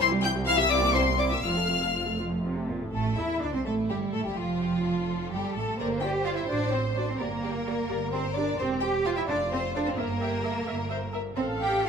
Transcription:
0.00 C2 E3 E4 C6
0.12 G3 G4
0.22 E3 E4 G5 G6
0.35 G3 G4
0.46 E3 E4 F5 F6
0.58 G3 G4 E5 E6
0.70 C4 E4 D5 D6
0.82 A#3 G4
0.94 C4 E4 C5 C6
1.06 A#3 G4
1.18 C4 E4 D5 D6
1.30 A#3 G4 E5 E6
1.43 F1 F2 C4 F4 F5 F6
1.57 A3 A4
1.69 C4 F4
1.81 A3 A4
1.94 C4 F4
2.06 A3 A4
2.18 F2 C4 F4
2.30 A3 A4
2.43 C3 C4 F4
2.56 A3 A4
2.69 A#2 C4 F4
2.82 A2 A3 A4
2.92 A1 A3 A4
3.17 E2 E4 E5
3.41 D2 D4 D5
3.53 C2 C4 C5
3.65 A1 A3 E4 A4
3.89 G1 G3 G4
4.13 A1 A3 A4
4.25 G1 G3 G4
4.37 F1 F3 F4
4.61 G4
4.85 A4
5.32 G1 G3 G4
5.56 A1 A3 A4
5.78 G1 A#3 G4 A#4 C5 D5
6.02 G4 D5 G5
6.25 F4 G4 D5 F5
6.36 E4 E5
6.48 A1 D4 F#4 C5 D5
6.72 C4 F#4 C5
6.96 D4 F#4 C5 D5
7.07 C4 C5
7.19 G1 A#3 G4 A#4 D5
7.43 G4 D5
7.66 G4 A#4 D5
7.88 G1 G4 D5
8.11 C4 G4 C5 D5
8.34 D4 G4 D5
8.57 E1 C4 G4 C5
8.80 G4 C5 G5
9.05 F4 G4 C5 F5
9.16 E4 E5
9.27 F1 D4 F4 A4 C5 D5
9.51 C4 A4 C5
9.75 D4 A4 C5 D5
9.86 C4 C5
9.96 G1 A#3 A#4 E5
10.20 G4 A#4 E5
10.44 A4 A#4 E5
10.66 G1 A#4 E5
10.89 A#4 C5 E5
11.13 A#4 E5
11.36 A1 C4 A4 C5 F5
11.61 G4 G5
11.84 F4 F5

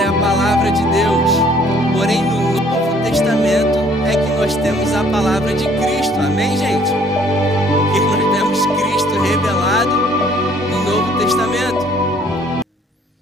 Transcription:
0.06 E1 E2 G3 E4 B4 G5
0.26 B3 G4
0.34 G3
0.45 G3 E4 B4
0.59 E4
0.64 B3 G4
0.83 G3 E4 G4 B4 A5
1.02 B3 G4
1.09 B4
1.22 G3 E4 B4
1.34 E4
1.41 B3 G4
1.59 B2 G3 E4 B4 G5
1.79 B3 G4
1.85 G3
1.98 G3 E4 B4
2.11 E4
2.17 B3 G4
2.36 G3 E4 G4 B4
2.55 B3 G4
2.61 B4
2.73 G3 E4 B4 E5
2.87 E4
2.92 B3 G4
3.11 D2 A3 F#4 D5
3.30 D4 A4
3.39 A3
3.50 A3 F#4 D5
3.63 F#4
3.69 D4 A4
3.88 A3 F#4 A4 D5
4.07 D4 A4
4.14 D5
4.26 A3 F#4 D5
4.39 F#4
4.45 D4 A4
4.64 A2 A3 F#4 D5
4.83 D4 A4
4.91 A3
5.01 A3 F#4 D5
5.16 F#4
5.21 D4 A4
5.39 A3 F#4 A4 D5
5.58 D4 A4
5.66 D5
5.77 A3 F#4 D5 F#5
5.91 F#4
5.97 D4 A4
6.15 G1 G2 D4 A4 B4 G5
6.42 B3
6.66 A4
6.91 B4
7.16 D5
7.44 A4
7.67 D3 B5
7.94 B3
8.20 A4
8.46 B4
8.70 D5
8.95 A4
9.19 F#1 F#2 F#4 D6
9.45 B3
9.70 F#4
9.96 B4
10.21 D5
10.47 F#4
10.72 F#3 B5
10.93 C#6
10.99 B3
11.10 D6
11.24 F#4
11.29 C#6
11.47 B4 B5
11.76 D5
12.01 F#4
12.24 E1 E2 E4 G4 B4 G5
12.51 B3

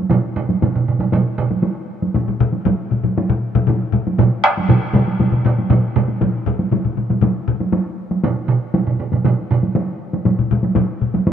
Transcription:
0.11 taiko mid, taiko high
0.36 taiko mid
0.49 taiko high
0.62 taiko mid, taiko high
0.76 taiko mid
0.88 taiko mid
1.00 taiko mid, taiko high
1.12 taiko mid, taiko high
1.38 taiko mid
1.51 taiko high
1.63 taiko high
2.02 taiko high
2.14 taiko low-mid, taiko high
2.28 taiko low-mid
2.40 taiko low-mid
2.53 taiko high
2.65 taiko low-mid, taiko high
2.91 taiko low-mid
3.04 taiko low-mid, taiko high
3.18 taiko high
3.30 taiko low-mid
3.55 taiko low-mid, taiko high
3.67 taiko low-mid, taiko high
3.92 taiko low-mid
4.07 taiko high
4.19 taiko low-mid, taiko mid, taiko high
4.44 taiko rim
4.57 taiko high
4.68 taiko low-mid, taiko mid, taiko high
4.94 taiko low-mid, taiko mid, taiko high
5.08 taiko high
5.19 taiko low-mid, taiko mid, taiko high
5.32 taiko low-mid, taiko mid
5.45 taiko low-mid, taiko mid
5.59 taiko high
5.70 taiko low-mid, taiko mid, taiko high
5.96 taiko low-mid, taiko mid
6.08 taiko high
6.21 taiko low-mid, taiko high
6.46 taiko low-mid
6.59 taiko high
6.72 taiko low-mid, taiko high
6.85 taiko low-mid
6.97 taiko low-mid
7.10 taiko low-mid, taiko high
7.21 taiko low-mid, taiko high
7.48 taiko low-mid
7.60 taiko high
7.72 taiko high
8.11 taiko high
8.24 taiko mid, taiko high
8.49 taiko mid
8.74 taiko mid, taiko high
8.87 taiko mid
9.00 taiko mid
9.12 taiko mid, taiko high
9.25 taiko mid, taiko high
9.51 taiko mid
9.63 taiko high
9.75 taiko high
10.13 taiko high
10.25 taiko low-mid, taiko high
10.39 taiko low-mid
10.51 taiko low-mid
10.63 taiko high
10.75 taiko low-mid, taiko high
11.01 taiko low-mid
11.14 taiko low-mid, taiko high
11.27 taiko high

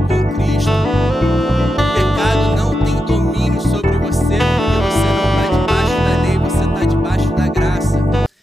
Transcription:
0.09 G1 E3 A3 D4 F#4
0.29 D4
0.37 G1
0.48 D4
0.65 G1 A3
0.85 B3 D4
0.93 G1
1.10 C4
1.21 B1 E4
1.49 B1
1.60 D4
1.78 G1 D4
1.97 G1 F#4
2.16 A3 D4
2.24 G1
2.34 D4
2.52 G1
2.72 D4
2.81 G1
3.09 B1 E4
3.36 B1
3.47 D4
3.64 B1 D4
3.83 E1 E3 A3 D4 F#4 G4
4.02 D4
4.11 E1
4.21 D4
4.39 E1 B3
4.58 A3 D4
4.67 E1
4.80 G3
4.95 G1 E4
5.24 G1
5.33 D4
5.49 E1 F#3 D4
5.68 E1 A3 G4
5.87 B3 D4
5.98 E1
6.08 D4
6.27 E1
6.45 D4
6.54 E1
6.82 G1 E4
7.10 G1
7.19 D4
7.37 D2 D4
7.56 G1 E3 A3 D4 F#4
7.75 D4
7.84 G1
7.94 D4
8.12 G1 B3

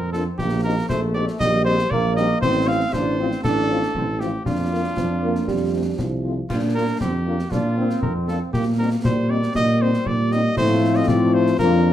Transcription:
Already playing: F2 C4 A#4
0.13 A#3 D4 F4 A4, snare
0.38 A#1 A#3 G4, concert bass drum, snare
0.64 G3 C4 D#4 A#4
0.89 A#1 A3 C5, concert bass drum, snare
1.14 G3 C4 D#4 D5
1.28 snare
1.40 A#1 G3 D#5, concert bass drum, snare
1.65 G3 C4 D#4 C5
1.79 snare
1.90 A#1 A#3 D5, concert bass drum
2.16 G3 C4 D#4 D#5, snare
2.42 A1 C4 C5, concert bass drum, snare, crash
2.68 F3 C4 F4 F5
2.93 A1 D4 C5, concert bass drum, snare
3.19 F3 C4 F4
3.32 snare
3.43 A1 D4 A4, concert bass drum, snare
3.70 F3 C4 F4
3.83 snare
3.95 A1 C4, concert bass drum
4.20 F3 C4 F4 G4, snare
4.45 F2 D4 F4, concert bass drum, snare
4.71 A#3 D4 F4
4.96 F2 F3, concert bass drum, snare
5.23 A#3 D4 F4
5.35 snare
5.47 F2 G3, concert bass drum, snare
5.73 A3 C4 F4
5.98 C2 F3, concert bass drum, snare
6.24 A3 C4 F4
6.49 A#2 D4 F4, concert bass drum, snare, crash
6.75 A#3 D4 F4 A#4
7.00 F2 C4 G4, concert bass drum, snare
7.26 A#3 D4 F4
7.39 snare
7.51 A#2 D4 F4, concert bass drum, snare
7.77 A#3 C4 D4 F4
7.90 snare
8.02 F2 A#4, concert bass drum
8.28 A#3 D4 F4 A4, snare
8.53 A#2 A#3 G4, concert bass drum, snare
8.79 G3 C4 D#4 A#4
9.04 A#2 G3 C5, concert bass drum, snare
9.29 G3 C4 D#4 D5
9.43 snare
9.54 A#2 D#5, concert bass drum, snare
9.80 G3 C4 D#4 C5
9.94 snare
10.05 A#2 D5, concert bass drum
10.31 G3 C4 D#4 D#5, snare
10.56 A2 F3 A3 C4 F4 C5, concert bass drum, snare, crash
10.96 D#5
11.08 A2 D5, concert bass drum, snare
11.34 C5
11.47 snare
11.58 F2 F3 A#3 D4 F4 A#4, concert bass drum, snare

